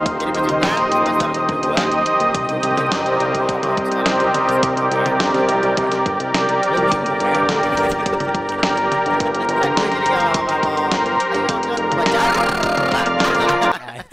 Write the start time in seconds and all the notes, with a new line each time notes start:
Already playing: D#3 D#4 G4 C5
0.06 D#1 D#5, kick, closed hi-hat
0.20 D#1, closed hi-hat
0.34 D#1, closed hi-hat
0.49 D#1, closed hi-hat, mid tom
0.63 A#1, snare, closed hi-hat
0.77 D#1, snare, closed hi-hat
0.92 D#1, closed hi-hat
1.06 D#1, closed hi-hat
1.20 D#1, kick, closed hi-hat
1.34 D#1, closed hi-hat
1.49 D#1, kick, closed hi-hat
1.63 D#1, closed hi-hat
1.77 D#1, snare, closed hi-hat
1.92 D#1, closed hi-hat
2.06 closed hi-hat
2.20 D#1, closed hi-hat
2.34 C2 C4 A#4 D5, kick, closed hi-hat
2.49 C2, closed hi-hat
2.63 C2, closed hi-hat
2.77 C2, closed hi-hat, mid tom
2.92 G1, snare, closed hi-hat
3.06 C2, closed hi-hat
3.20 C2, closed hi-hat
3.34 C2, kick, closed hi-hat
3.49 C2, kick, closed hi-hat
3.63 C2, closed hi-hat, mid tom
3.77 C2, kick, closed hi-hat
3.91 C2, closed hi-hat
4.06 C2, snare, closed hi-hat
4.20 C2, closed hi-hat
4.34 closed hi-hat, mid tom
4.48 C2, closed hi-hat
4.63 C2, kick, closed hi-hat
4.77 C2, closed hi-hat
4.91 C2, closed hi-hat
5.06 C2, closed hi-hat, mid tom
5.20 G1, snare, closed hi-hat
5.34 C2, snare, closed hi-hat
5.49 C2, closed hi-hat
5.63 C2, closed hi-hat
5.77 C2, kick, closed hi-hat
5.91 C2, snare, closed hi-hat
6.06 G1, kick, closed hi-hat
6.20 C2, closed hi-hat
6.34 C2, snare, closed hi-hat
6.49 C2, closed hi-hat
6.63 closed hi-hat
6.77 C2, closed hi-hat
6.92 G1, kick, closed hi-hat
7.06 G1, closed hi-hat
7.20 G1, closed hi-hat
7.34 G1, closed hi-hat, mid tom
7.49 D2, snare, closed hi-hat
7.63 G1, closed hi-hat
7.77 G1, closed hi-hat
7.92 G1, kick, closed hi-hat
8.06 G1, kick, closed hi-hat
8.20 G1, closed hi-hat, mid tom
8.35 G1, kick, closed hi-hat
8.49 G1, closed hi-hat
8.63 G1, snare, closed hi-hat
8.77 G1, closed hi-hat
8.92 closed hi-hat, mid tom
9.06 G1, closed hi-hat
9.20 G1 C5, kick, closed hi-hat
9.35 G1, closed hi-hat
9.49 G1, closed hi-hat
9.63 G1, closed hi-hat, mid tom
9.77 D2, snare, closed hi-hat
9.92 G1, snare, closed hi-hat
10.06 G1, closed hi-hat
10.20 G1, closed hi-hat
10.34 G1, kick, closed hi-hat
10.49 G1, closed hi-hat
10.63 G1, kick, closed hi-hat
10.77 G1, closed hi-hat
10.91 G1, snare, closed hi-hat
11.06 G1, closed hi-hat
11.20 closed hi-hat
11.34 G1, closed hi-hat
11.49 F1 F3 F4 D5 F5, kick, closed hi-hat
11.63 F1, closed hi-hat
11.77 F1, closed hi-hat
11.91 F1, closed hi-hat, mid tom
12.06 C2, snare, closed hi-hat
12.20 F1, closed hi-hat
12.34 F1, closed hi-hat
12.49 F1, kick, closed hi-hat
12.63 F1, kick, closed hi-hat
12.77 F1, closed hi-hat, mid tom
12.92 F1, kick, closed hi-hat
13.06 F1, closed hi-hat
13.20 F1, snare, closed hi-hat
13.34 F1, closed hi-hat
13.49 closed hi-hat, mid tom
13.63 F1, closed hi-hat